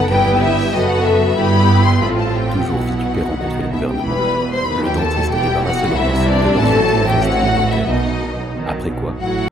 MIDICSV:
0, 0, Header, 1, 6, 480
1, 0, Start_track
1, 0, Key_signature, 1, "minor"
1, 0, Tempo, 643087
1, 71, Time_signature, 2, 2, 24, 8
1, 1512, Tempo, 671141
1, 2952, Tempo, 640342
1, 5352, Tempo, 653595
1, 6999, End_track
2, 0, Start_track
2, 0, Title_t, "Violin section"
2, 0, Program_c, 0, 48
2, 71, Note_on_c, 0, 79, 123
2, 303, Note_off_c, 0, 79, 0
2, 308, Note_on_c, 0, 76, 127
2, 540, Note_off_c, 0, 76, 0
2, 543, Note_on_c, 0, 75, 116
2, 663, Note_off_c, 0, 75, 0
2, 666, Note_on_c, 0, 78, 120
2, 777, Note_on_c, 0, 76, 111
2, 784, Note_off_c, 0, 78, 0
2, 1019, Note_on_c, 0, 83, 127
2, 1020, Note_off_c, 0, 76, 0
2, 1386, Note_on_c, 0, 84, 110
2, 1387, Note_off_c, 0, 83, 0
2, 1505, Note_on_c, 0, 83, 104
2, 1511, Note_off_c, 0, 84, 0
2, 1555, Note_off_c, 0, 83, 0
2, 1626, Note_on_c, 0, 81, 93
2, 1742, Note_on_c, 0, 79, 96
2, 1746, Note_off_c, 0, 81, 0
2, 1987, Note_off_c, 0, 79, 0
2, 1987, Note_on_c, 0, 78, 79
2, 2714, Note_on_c, 0, 76, 87
2, 2715, Note_off_c, 0, 78, 0
2, 2826, Note_off_c, 0, 76, 0
2, 2839, Note_on_c, 0, 79, 91
2, 2952, Note_off_c, 0, 79, 0
2, 2953, Note_on_c, 0, 83, 104
2, 3315, Note_on_c, 0, 84, 107
2, 3316, Note_off_c, 0, 83, 0
2, 3429, Note_on_c, 0, 83, 104
2, 3433, Note_off_c, 0, 84, 0
2, 3553, Note_off_c, 0, 83, 0
2, 3556, Note_on_c, 0, 79, 101
2, 3674, Note_off_c, 0, 79, 0
2, 3676, Note_on_c, 0, 81, 116
2, 3915, Note_on_c, 0, 79, 120
2, 3917, Note_off_c, 0, 81, 0
2, 4150, Note_off_c, 0, 79, 0
2, 4150, Note_on_c, 0, 78, 127
2, 4386, Note_off_c, 0, 78, 0
2, 4395, Note_on_c, 0, 76, 127
2, 4632, Note_off_c, 0, 76, 0
2, 4634, Note_on_c, 0, 74, 127
2, 4865, Note_on_c, 0, 81, 127
2, 4873, Note_off_c, 0, 74, 0
2, 5228, Note_off_c, 0, 81, 0
2, 5231, Note_on_c, 0, 79, 119
2, 5349, Note_on_c, 0, 78, 127
2, 5351, Note_off_c, 0, 79, 0
2, 5706, Note_on_c, 0, 76, 110
2, 5707, Note_off_c, 0, 78, 0
2, 5828, Note_off_c, 0, 76, 0
2, 5831, Note_on_c, 0, 75, 100
2, 6311, Note_off_c, 0, 75, 0
2, 6789, Note_on_c, 0, 78, 102
2, 6999, Note_off_c, 0, 78, 0
2, 6999, End_track
3, 0, Start_track
3, 0, Title_t, "Violin section"
3, 0, Program_c, 1, 48
3, 75, Note_on_c, 1, 71, 105
3, 78, Note_on_c, 1, 67, 100
3, 536, Note_off_c, 1, 71, 0
3, 545, Note_on_c, 1, 71, 91
3, 548, Note_on_c, 1, 69, 103
3, 549, Note_off_c, 1, 67, 0
3, 1009, Note_off_c, 1, 71, 0
3, 1018, Note_on_c, 1, 71, 98
3, 1024, Note_on_c, 1, 67, 104
3, 1025, Note_off_c, 1, 69, 0
3, 1500, Note_off_c, 1, 71, 0
3, 1503, Note_off_c, 1, 67, 0
3, 1510, Note_on_c, 1, 69, 80
3, 1511, Note_on_c, 1, 65, 85
3, 1750, Note_off_c, 1, 69, 0
3, 1751, Note_on_c, 1, 67, 71
3, 1990, Note_off_c, 1, 65, 0
3, 1991, Note_off_c, 1, 67, 0
3, 1994, Note_on_c, 1, 66, 75
3, 1996, Note_off_c, 1, 66, 0
3, 1996, Note_on_c, 1, 66, 75
3, 2466, Note_off_c, 1, 66, 0
3, 2475, Note_on_c, 1, 66, 59
3, 2476, Note_off_c, 1, 66, 0
3, 2476, Note_on_c, 1, 66, 61
3, 2712, Note_off_c, 1, 66, 0
3, 2724, Note_on_c, 1, 64, 69
3, 2770, Note_off_c, 1, 64, 0
3, 2840, Note_on_c, 1, 67, 76
3, 2886, Note_off_c, 1, 67, 0
3, 2954, Note_on_c, 1, 71, 102
3, 3308, Note_off_c, 1, 71, 0
3, 3316, Note_on_c, 1, 72, 91
3, 3364, Note_off_c, 1, 72, 0
3, 3434, Note_on_c, 1, 71, 112
3, 3553, Note_off_c, 1, 71, 0
3, 3555, Note_on_c, 1, 67, 93
3, 3670, Note_on_c, 1, 69, 100
3, 3674, Note_off_c, 1, 67, 0
3, 3907, Note_on_c, 1, 67, 109
3, 3914, Note_off_c, 1, 69, 0
3, 4149, Note_on_c, 1, 66, 109
3, 4150, Note_off_c, 1, 67, 0
3, 4382, Note_on_c, 1, 64, 104
3, 4385, Note_off_c, 1, 66, 0
3, 4626, Note_off_c, 1, 64, 0
3, 4626, Note_on_c, 1, 62, 112
3, 4864, Note_off_c, 1, 62, 0
3, 4870, Note_on_c, 1, 69, 127
3, 5231, Note_off_c, 1, 69, 0
3, 5234, Note_on_c, 1, 67, 104
3, 5351, Note_off_c, 1, 67, 0
3, 5354, Note_on_c, 1, 66, 110
3, 5704, Note_on_c, 1, 64, 92
3, 5710, Note_off_c, 1, 66, 0
3, 5827, Note_off_c, 1, 64, 0
3, 5836, Note_on_c, 1, 63, 92
3, 6304, Note_off_c, 1, 63, 0
3, 6797, Note_on_c, 1, 66, 97
3, 6999, Note_off_c, 1, 66, 0
3, 6999, End_track
4, 0, Start_track
4, 0, Title_t, "Viola section"
4, 0, Program_c, 2, 48
4, 74, Note_on_c, 2, 59, 100
4, 75, Note_on_c, 2, 64, 98
4, 537, Note_off_c, 2, 59, 0
4, 538, Note_off_c, 2, 64, 0
4, 548, Note_on_c, 2, 59, 89
4, 551, Note_on_c, 2, 66, 100
4, 1015, Note_off_c, 2, 59, 0
4, 1016, Note_off_c, 2, 66, 0
4, 1024, Note_on_c, 2, 64, 98
4, 1025, Note_on_c, 2, 59, 99
4, 1503, Note_off_c, 2, 59, 0
4, 1503, Note_off_c, 2, 64, 0
4, 1518, Note_on_c, 2, 65, 78
4, 1519, Note_on_c, 2, 60, 81
4, 1993, Note_on_c, 2, 59, 72
4, 1994, Note_off_c, 2, 65, 0
4, 1994, Note_on_c, 2, 64, 69
4, 1995, Note_off_c, 2, 60, 0
4, 2467, Note_off_c, 2, 59, 0
4, 2468, Note_off_c, 2, 64, 0
4, 2474, Note_on_c, 2, 63, 67
4, 2475, Note_on_c, 2, 59, 62
4, 2800, Note_off_c, 2, 59, 0
4, 2806, Note_off_c, 2, 63, 0
4, 2946, Note_on_c, 2, 59, 71
4, 2947, Note_on_c, 2, 52, 79
4, 3061, Note_off_c, 2, 59, 0
4, 3062, Note_off_c, 2, 52, 0
4, 3068, Note_on_c, 2, 55, 75
4, 3070, Note_on_c, 2, 64, 70
4, 3190, Note_on_c, 2, 52, 73
4, 3192, Note_off_c, 2, 55, 0
4, 3192, Note_off_c, 2, 64, 0
4, 3192, Note_on_c, 2, 59, 68
4, 3313, Note_off_c, 2, 52, 0
4, 3314, Note_off_c, 2, 59, 0
4, 3315, Note_on_c, 2, 55, 66
4, 3315, Note_on_c, 2, 64, 69
4, 3432, Note_on_c, 2, 51, 80
4, 3432, Note_on_c, 2, 59, 73
4, 3436, Note_off_c, 2, 55, 0
4, 3436, Note_off_c, 2, 64, 0
4, 3546, Note_off_c, 2, 51, 0
4, 3546, Note_off_c, 2, 59, 0
4, 3557, Note_on_c, 2, 54, 69
4, 3557, Note_on_c, 2, 57, 65
4, 3677, Note_off_c, 2, 54, 0
4, 3677, Note_off_c, 2, 57, 0
4, 3677, Note_on_c, 2, 51, 72
4, 3679, Note_on_c, 2, 59, 68
4, 3798, Note_off_c, 2, 51, 0
4, 3798, Note_off_c, 2, 59, 0
4, 3798, Note_on_c, 2, 54, 82
4, 3798, Note_on_c, 2, 57, 73
4, 3918, Note_off_c, 2, 54, 0
4, 3918, Note_off_c, 2, 57, 0
4, 3921, Note_on_c, 2, 52, 82
4, 3921, Note_on_c, 2, 59, 84
4, 4030, Note_off_c, 2, 52, 0
4, 4030, Note_off_c, 2, 59, 0
4, 4038, Note_on_c, 2, 55, 79
4, 4038, Note_on_c, 2, 64, 82
4, 4156, Note_off_c, 2, 55, 0
4, 4156, Note_off_c, 2, 64, 0
4, 4157, Note_on_c, 2, 59, 82
4, 4158, Note_on_c, 2, 52, 82
4, 4275, Note_off_c, 2, 59, 0
4, 4276, Note_off_c, 2, 52, 0
4, 4276, Note_on_c, 2, 64, 77
4, 4277, Note_on_c, 2, 55, 82
4, 4394, Note_off_c, 2, 55, 0
4, 4394, Note_off_c, 2, 64, 0
4, 4396, Note_on_c, 2, 60, 94
4, 4397, Note_on_c, 2, 52, 91
4, 4506, Note_off_c, 2, 52, 0
4, 4506, Note_off_c, 2, 60, 0
4, 4518, Note_on_c, 2, 55, 85
4, 4518, Note_on_c, 2, 64, 85
4, 4634, Note_off_c, 2, 55, 0
4, 4635, Note_off_c, 2, 64, 0
4, 4635, Note_on_c, 2, 52, 84
4, 4638, Note_on_c, 2, 60, 86
4, 4753, Note_off_c, 2, 52, 0
4, 4755, Note_off_c, 2, 60, 0
4, 4756, Note_on_c, 2, 64, 95
4, 4758, Note_on_c, 2, 55, 98
4, 4874, Note_off_c, 2, 64, 0
4, 4875, Note_off_c, 2, 55, 0
4, 4878, Note_on_c, 2, 52, 103
4, 4878, Note_on_c, 2, 60, 103
4, 4987, Note_off_c, 2, 52, 0
4, 4987, Note_off_c, 2, 60, 0
4, 5000, Note_on_c, 2, 54, 88
4, 5000, Note_on_c, 2, 57, 90
4, 5116, Note_off_c, 2, 54, 0
4, 5116, Note_off_c, 2, 57, 0
4, 5118, Note_on_c, 2, 52, 81
4, 5120, Note_on_c, 2, 60, 84
4, 5235, Note_off_c, 2, 52, 0
4, 5236, Note_off_c, 2, 60, 0
4, 5237, Note_on_c, 2, 54, 83
4, 5239, Note_on_c, 2, 57, 83
4, 5354, Note_on_c, 2, 52, 88
4, 5355, Note_off_c, 2, 54, 0
4, 5355, Note_off_c, 2, 57, 0
4, 5355, Note_on_c, 2, 60, 83
4, 5463, Note_off_c, 2, 52, 0
4, 5464, Note_off_c, 2, 60, 0
4, 5473, Note_on_c, 2, 54, 79
4, 5474, Note_on_c, 2, 57, 74
4, 5591, Note_off_c, 2, 54, 0
4, 5591, Note_off_c, 2, 57, 0
4, 5596, Note_on_c, 2, 52, 71
4, 5596, Note_on_c, 2, 60, 71
4, 5712, Note_off_c, 2, 52, 0
4, 5713, Note_off_c, 2, 60, 0
4, 5713, Note_on_c, 2, 54, 73
4, 5713, Note_on_c, 2, 57, 67
4, 5831, Note_off_c, 2, 54, 0
4, 5831, Note_off_c, 2, 57, 0
4, 5834, Note_on_c, 2, 51, 65
4, 5834, Note_on_c, 2, 59, 74
4, 5944, Note_off_c, 2, 51, 0
4, 5944, Note_off_c, 2, 59, 0
4, 5953, Note_on_c, 2, 54, 64
4, 5954, Note_on_c, 2, 63, 66
4, 6072, Note_off_c, 2, 54, 0
4, 6072, Note_off_c, 2, 63, 0
4, 6074, Note_on_c, 2, 59, 64
4, 6077, Note_on_c, 2, 51, 65
4, 6192, Note_off_c, 2, 59, 0
4, 6194, Note_off_c, 2, 51, 0
4, 6196, Note_on_c, 2, 54, 56
4, 6197, Note_on_c, 2, 63, 61
4, 6309, Note_on_c, 2, 59, 64
4, 6311, Note_on_c, 2, 51, 64
4, 6313, Note_off_c, 2, 54, 0
4, 6314, Note_off_c, 2, 63, 0
4, 6421, Note_off_c, 2, 59, 0
4, 6422, Note_off_c, 2, 51, 0
4, 6431, Note_on_c, 2, 54, 57
4, 6431, Note_on_c, 2, 63, 56
4, 6551, Note_off_c, 2, 63, 0
4, 6551, Note_on_c, 2, 51, 56
4, 6551, Note_on_c, 2, 59, 53
4, 6552, Note_off_c, 2, 54, 0
4, 6672, Note_off_c, 2, 51, 0
4, 6672, Note_off_c, 2, 59, 0
4, 6673, Note_on_c, 2, 54, 64
4, 6673, Note_on_c, 2, 63, 60
4, 6785, Note_off_c, 2, 54, 0
4, 6793, Note_off_c, 2, 63, 0
4, 6793, Note_on_c, 2, 54, 74
4, 6794, Note_on_c, 2, 64, 78
4, 6999, Note_off_c, 2, 54, 0
4, 6999, Note_off_c, 2, 64, 0
4, 6999, End_track
5, 0, Start_track
5, 0, Title_t, "Cello section"
5, 0, Program_c, 3, 48
5, 76, Note_on_c, 3, 43, 91
5, 538, Note_off_c, 3, 43, 0
5, 550, Note_on_c, 3, 42, 96
5, 1024, Note_on_c, 3, 43, 95
5, 1025, Note_off_c, 3, 42, 0
5, 1503, Note_off_c, 3, 43, 0
5, 1513, Note_on_c, 3, 45, 84
5, 1988, Note_on_c, 3, 47, 69
5, 1992, Note_off_c, 3, 45, 0
5, 2418, Note_off_c, 3, 47, 0
5, 2473, Note_on_c, 3, 51, 76
5, 2698, Note_off_c, 3, 51, 0
5, 2715, Note_on_c, 3, 47, 68
5, 2950, Note_on_c, 3, 40, 78
5, 2951, Note_off_c, 3, 47, 0
5, 3405, Note_off_c, 3, 40, 0
5, 3437, Note_on_c, 3, 39, 93
5, 3908, Note_off_c, 3, 39, 0
5, 3915, Note_on_c, 3, 40, 89
5, 4392, Note_on_c, 3, 48, 106
5, 4393, Note_off_c, 3, 40, 0
5, 4870, Note_on_c, 3, 45, 114
5, 4871, Note_off_c, 3, 48, 0
5, 5810, Note_off_c, 3, 45, 0
5, 5829, Note_on_c, 3, 47, 78
5, 6253, Note_off_c, 3, 47, 0
5, 6311, Note_on_c, 3, 51, 88
5, 6534, Note_off_c, 3, 51, 0
5, 6547, Note_on_c, 3, 47, 72
5, 6786, Note_off_c, 3, 47, 0
5, 6789, Note_on_c, 3, 45, 78
5, 6999, Note_off_c, 3, 45, 0
5, 6999, End_track
6, 0, Start_track
6, 0, Title_t, "Double bass section"
6, 0, Program_c, 4, 48
6, 72, Note_on_c, 4, 31, 105
6, 537, Note_off_c, 4, 31, 0
6, 544, Note_on_c, 4, 30, 90
6, 1023, Note_off_c, 4, 30, 0
6, 1023, Note_on_c, 4, 31, 104
6, 1502, Note_off_c, 4, 31, 0
6, 1511, Note_on_c, 4, 33, 86
6, 1989, Note_on_c, 4, 35, 73
6, 1991, Note_off_c, 4, 33, 0
6, 2790, Note_off_c, 4, 35, 0
6, 2950, Note_on_c, 4, 28, 88
6, 3405, Note_off_c, 4, 28, 0
6, 3435, Note_on_c, 4, 39, 91
6, 3907, Note_off_c, 4, 39, 0
6, 3917, Note_on_c, 4, 28, 99
6, 4391, Note_on_c, 4, 36, 113
6, 4393, Note_off_c, 4, 28, 0
6, 4869, Note_on_c, 4, 33, 122
6, 4870, Note_off_c, 4, 36, 0
6, 5809, Note_off_c, 4, 33, 0
6, 5827, Note_on_c, 4, 35, 86
6, 6626, Note_off_c, 4, 35, 0
6, 6790, Note_on_c, 4, 33, 82
6, 6999, Note_off_c, 4, 33, 0
6, 6999, End_track
0, 0, End_of_file